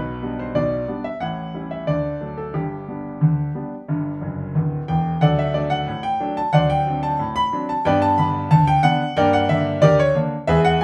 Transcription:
Already playing: B1 B2 B4
0.22 G3 B3 D4
0.39 C5
0.55 B1 B2 D5
0.88 G3 B3 D4
1.04 E5
1.20 A1 A2 F#5
1.54 G3 C#4 E4
1.71 E5
1.87 D2 D3 D5
2.21 F#3 A3 D4
2.38 A4
2.54 G1 G2 G4
2.88 G3 B3 D4
3.21 D2 D3
3.55 G3 B3 D4
3.88 G1 G2
4.21 F#1 F#2
4.55 D1 D2
4.88 E1 E2 G5
5.21 D2 F#3 A4 D5 F#5
5.39 E5
5.54 F#3 A3 D4 D5
5.70 F#5
5.87 A2
6.03 G5
6.20 F#3 A3 D4
6.37 A5
6.53 D2 F#3 C5 D5 F#5
6.70 G5
6.87 F#3 C4 D4
7.03 A5
7.19 A2
7.36 B5
7.52 F#3 C4 D4
7.69 A5
7.85 G2 B3 B4 D5 G5
8.02 A5
8.18 D3 B3 D4 B5
8.51 D2 A5
8.67 G5
8.83 D3 B3 D4 F#5
9.17 G2 A#3 A#4 D5 G5
9.33 F#5
9.49 D3 A#3 D4 E5
9.82 D2 G4 A#4 D5
9.99 C#5
10.15 D3 A#3 D4
10.47 E2 G#3 G#4 B4 E5
10.65 F#5

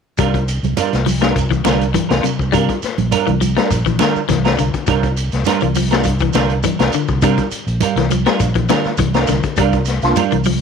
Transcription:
0.18 C2 G3 D4 F4 A#4, kick, closed hi-hat, shekere
0.34 kick, closed hi-hat, shekere
0.48 closed hi-hat, shekere
0.63 C2, closed hi-hat, high conga, shekere
0.77 G3 D4 F4 A#4, closed hi-hat, high conga, shekere
0.93 C2, snare, closed hi-hat, shekere
1.06 F3, open hi-hat, high conga, shekere
1.21 G3 D4 F4 A#4, snare, closed hi-hat, shekere
1.36 C2, kick, closed hi-hat, shekere
1.51 E3, kick, closed hi-hat, shekere
1.64 C2 D3 G3 D4 F4 A#4, snare, closed hi-hat, high conga, shekere
1.81 closed hi-hat, shekere
1.94 E3, kick, closed hi-hat, high conga, shekere
2.09 C2 D4 F4 A#4, snare, closed hi-hat, shekere
2.23 C3, closed hi-hat, high conga, shekere
2.39 C2, kick, shekere
2.52 C3 G3 D4 F4 A#4, muted clean electric guitar stroke, kick, closed hi-hat, shekere
2.69 kick, closed hi-hat, shekere
2.82 muted fingered electric bass stroke, snare, closed hi-hat, shekere
2.98 A#1, closed hi-hat, high conga, shekere
3.11 G3 D4 F4 A#4, closed hi-hat, high conga, shekere
3.27 C2 E3, closed hi-hat, high conga, shekere
3.41 F3, closed hi-hat, high conga, shekere
3.57 G3 D4 F4 A#4, snare, closed hi-hat, shekere
3.71 A#1, kick, closed hi-hat, shekere
3.86 E3, kick, closed hi-hat, shekere
3.99 D3 G3 D4 F4 A#4, snare, closed hi-hat, high conga, shekere
4.16 muted fingered electric bass stroke, shekere
4.29 C2 E3, kick, snare, closed hi-hat, high conga, shekere
4.45 D4 F4 A#4, snare, closed hi-hat, shekere
4.58 C2 D3, closed hi-hat, shekere
4.74 kick, closed hi-hat, shekere
4.87 C2 G3 D4 F4 A#4, muted clean electric guitar stroke, kick, closed hi-hat, shekere
5.03 kick, closed hi-hat, shekere
5.17 closed hi-hat, shekere
5.32 C2, snare, closed hi-hat, shekere
5.45 G3 D4 F4 A#4, muted fingered electric bass stroke, snare, closed hi-hat, high conga, shekere
5.60 C2 E3, closed hi-hat, shekere
5.75 F3, open hi-hat, high conga, shekere
5.90 G3 D4 F4 A#4, snare, closed hi-hat, shekere
6.04 C2, kick, closed hi-hat, shekere
6.19 E3, kick, closed hi-hat, shekere
6.33 C2 D3 G3 D4 F4 A#4, snare, closed hi-hat, high conga, shekere
6.49 closed hi-hat, shekere
6.63 E3, kick, closed hi-hat, high conga, shekere
6.79 C2 D4 F4 A#4, snare, closed hi-hat, shekere
6.92 D3, muted fingered electric bass stroke, closed hi-hat, shekere
7.08 C2, kick, shekere
7.22 C3 G3 D4 F4 A#4, kick, closed hi-hat, shekere
7.37 kick, closed hi-hat, shekere
7.51 muted fingered electric bass stroke, closed hi-hat, shekere
7.67 A#1, closed hi-hat, shekere
7.81 G3 F4 A#4, muted clean electric guitar stroke, closed hi-hat, high conga, shekere
7.96 C2 E3, snare, closed hi-hat, shekere
8.10 F3, closed hi-hat, high conga, shekere
8.26 G3 D4 F4 A#4, snare, closed hi-hat, shekere
8.40 A#1, kick, closed hi-hat, shekere
8.55 E3, kick, closed hi-hat, shekere
8.69 D3 G3 D4 F4 A#4, snare, closed hi-hat, high conga, shekere
8.84 muted fingered electric bass stroke, snare, shekere
8.97 C2 E3, kick, closed hi-hat, high conga, shekere
9.14 D4 F4 A#4, snare, closed hi-hat, shekere
9.27 C2 D3, snare, closed hi-hat, high conga, shekere
9.43 kick, closed hi-hat, shekere
9.56 C2 G3 D4 F4 A#4, kick, closed hi-hat, shekere
9.73 kick, closed hi-hat, shekere
9.85 snare, closed hi-hat, shekere
10.02 C2 A#3 D4 F4, snare, closed hi-hat, shekere
10.16 G3 D4 F4 A#4, closed hi-hat, high conga, shekere
10.31 C2 E3, closed hi-hat, shekere
10.44 F3, open hi-hat, high conga, shekere

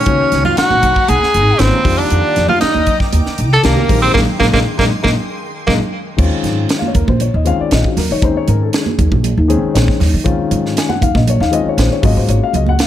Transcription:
Already playing: C#4 C#5
0.05 C#2 D#3 A#3 B3 C#4 F#4 F#5 A#5 B5, kick, closed hi-hat
0.32 C#2, snare, closed hi-hat
0.45 F4 F5, high conga, low conga
0.57 F#4 F#5, muted upright bass stroke, snare, closed hi-hat
0.71 B1, high conga
0.83 kick, closed hi-hat, low conga
0.96 kick
1.08 B1 G#4 G#5, closed hi-hat, high conga
1.23 muted upright bass stroke, snare
1.34 G#1, closed hi-hat
1.59 G#1 D#3 A#3 B3 C4 C#4 F4 C5, snare, closed hi-hat
1.72 high conga
1.84 F2 D#3 G3 A#3 D4 F4 G5 D6, kick, snare, open hi-hat, low conga
1.98 D4 D5
2.10 F2, closed hi-hat
2.36 F2, snare, closed hi-hat
2.49 F4 F5, high conga, low conga
2.60 D#4 D#5, muted upright bass stroke, snare, closed hi-hat
2.74 D#2, high conga
2.87 kick, closed hi-hat, low conga
3.00 kick, snare
3.13 D#2, closed hi-hat, high conga
3.26 snare
3.38 C2, closed hi-hat
3.53 A4 A5
3.63 C2 D#3 G3 A#3 D4 G4 A#4, snare, closed hi-hat
3.77 high conga
3.89 A#1 D#3 G#3 A#3 C4 G4 G#4 C6, kick, open hi-hat, low conga
4.02 C4 C5
4.14 A#1 G#3 A#3 D#4 G#4 A#4 D#5, kick, snare, low conga
4.39 A#1 G#3 A#3 D#4 G#4 A#4 D#5, kick, snare, low conga
4.53 A#1 G#3 A#3 D#4 G#4 A#4 D#5, kick, snare, low conga
4.77 A#1 G#3 A#3 D#4 A#4 D#5, kick, snare, low conga
4.82 G#4
5.03 A#1 G#3 A#3 D#4 G#4 A#4 D#5, kick, snare, low conga
5.67 A#1 G#3 A#3 D#4 G#4 A#4 D#5, kick, snare, low conga
6.17 D#2 D#3 G#3 C4 C#4 F4, kick, crash
6.43 G#2, snare, closed hi-hat, low conga
6.69 snare, closed hi-hat
6.79 F5, high conga
6.88 C#5
6.95 D#2 A#4, kick, closed hi-hat, high conga, low conga
7.08 A#1 C5, kick, high conga
7.20 C#5, closed hi-hat, low conga
7.34 D#2 D#5
7.45 D#3 G#3 C4 C#4 F4 F5, closed hi-hat
7.60 D5, muted upright bass stroke
7.71 A#1 D#5, snare, closed hi-hat
7.84 F#4, kick
7.97 D#2 A#4, snare, open hi-hat, low conga
8.11 D#3 C#5
8.21 D#2 D#3 G#3 C4 C#4 D#4 C5, kick, closed hi-hat
8.37 C#5
8.48 G#2 A#4, closed hi-hat, low conga
8.63 A4
8.73 G#4, snare, closed hi-hat
8.86 high conga
8.99 D#2, kick, closed hi-hat, high conga, low conga
9.12 A#1, kick, high conga
9.24 closed hi-hat, low conga
9.38 D#2
9.48 D#3 G#3 C4 C#4 G#4, closed hi-hat
9.63 muted upright bass stroke
9.74 A#1 C#5, snare, closed hi-hat
9.88 kick, snare
10.00 D#2, snare, open hi-hat, low conga
10.14 D#3
10.24 D#2 D#3 G#3 C4 C#4 F4, kick, closed hi-hat
10.51 G#2, closed hi-hat, low conga
10.66 snare
10.77 G#5, snare, closed hi-hat
10.89 F#5, high conga
11.01 D#2 F5, kick, closed hi-hat, high conga, low conga
11.15 A#1 D#5, kick, snare, high conga
11.27 C#5, closed hi-hat, low conga
11.40 D#2 F5, snare
11.51 D#3 G#3 C4 C#4 F4 D#5, closed hi-hat
11.66 C#5, muted upright bass stroke
11.78 A#1 C5, snare, closed hi-hat
11.93 C#5
12.02 G#1 G#3 A#3 C#4 F4 F#4 D#5, kick, open hi-hat, low conga
12.17 G#2 C5
12.28 G#1 C#5, closed hi-hat
12.44 F5
12.53 C#2 D#5, closed hi-hat, low conga
12.66 F#5, high conga
12.79 F5, snare, closed hi-hat

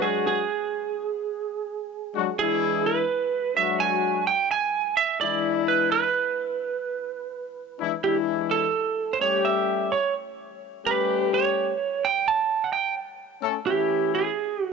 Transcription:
Already playing: F#3 G#3 D4 F#4
0.02 G#4
0.27 G#4
2.14 F#3 G#3 D4 F#4
2.39 E3 G#3 D4 E4 G#4
2.86 B4
3.55 F#3 G#3 D4 F#4 E5
3.80 G#5
4.27 G5
4.51 G#5
4.97 E5
5.21 E3 G#3 D4 E4 D5
5.68 B4
5.92 B4
7.79 E3 G#3 D4 E4
8.03 E3 G#3 D4 E4 G4
8.51 A4
9.13 C5
9.20 G3 A3 C#4 G4 C#5
9.45 E5
9.92 C#5
10.84 G3 A3 C#4 G4 B4
11.34 C#5
12.05 G5
12.28 A5
12.64 F#5
12.73 G5
13.42 A3 C#4 A4
13.66 E3 A3 C#4 E4 G4
14.15 G#4
14.64 F#4

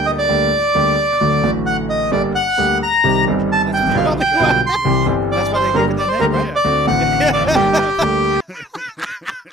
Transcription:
Already playing: D2 D3 G3 A#3 D4 A4
0.06 D#5
0.18 D5
0.29 D2 D3 G3 A#3 G4
0.75 D2 D3 G3 A#3 G4
1.21 D2 D3 F#3 A3 F#4
1.42 A1 A2 D3 F#3 A3
1.46 F#4
1.66 F#5
1.89 D#5
2.11 G1 G2 D3 G3 A#3 G4 D5
2.35 F#5
2.58 D2 D3 G3 A#3 G4
2.83 A#5
3.04 C2 C3 D#3 G3 C4 G4
3.26 G1 G2 D#3 G3 C4 G4
3.52 A5
3.74 G5
3.79 G#1
3.84 A1
3.89 A#1
3.95 B1 B2 D3 G3 B3 F4 F5
4.20 G5
4.39 B1 B2 D3 G3 B3 F4
4.66 C6
4.85 C2 C3 E3 G3 C4 G4
5.04 G1 G2 E3 G3 C4
5.09 G4
5.32 D5
5.54 C5
5.74 G1 G2 D3 G3 A#3 G4 A#4
5.99 D5
6.08 C5
6.19 D2 D3 G3 A#3 G4 A#4
6.33 C5
6.55 D5
6.64 D2 D3 A3 C4 F#4
6.85 A1 A2 D3 A3 C4 F#5
6.90 F#4
7.33 D5
7.40 E2
7.44 F2
7.51 F#2
7.55 G1 G2 D3 G3 A#3 G4
8.00 D2 D3 G3 A#3
8.04 G4

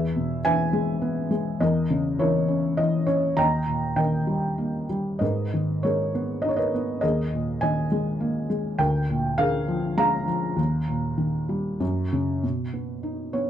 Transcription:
Already playing: E2 G#4 B4 E5
0.16 B2
0.45 E3 B4 E5 G#5
0.73 G#3
1.02 B3
1.31 G#3
1.60 E2 A#4 D#5
1.90 C#3
2.19 E3 E4 A#4 C#5
2.48 C#4
2.77 E3 D#5
3.06 C#4 C#5
3.37 D#2 D#5 G5 A#5
3.66 A#2
3.96 D#3 A#4 D#5 G5
4.27 G3
4.58 A#3
4.89 G3
5.19 G#2 A#4 B4 D#5
5.54 D#3
5.83 G#3 A#4 C#5
6.15 B3
6.42 D#4 D#5
6.49 C#5
6.57 A#4 B4 D#5
6.75 B3
7.01 D#2 G#4 A#4 D#5
7.33 A#2
7.61 D#3 D#5 G#5
7.92 G#3
8.20 A#3
8.50 G#3
8.79 D2 A#4 G5
9.09 A#2
9.38 D3 G#4 A#4 F5
9.68 F3
9.97 G#3 F5 A#5
10.28 F3
10.56 D#2
10.88 A#2
11.18 D#3
11.49 G3
11.80 F#2
12.13 C#3
12.43 B2
12.73 B3
13.03 D#4
13.33 B3 C#5

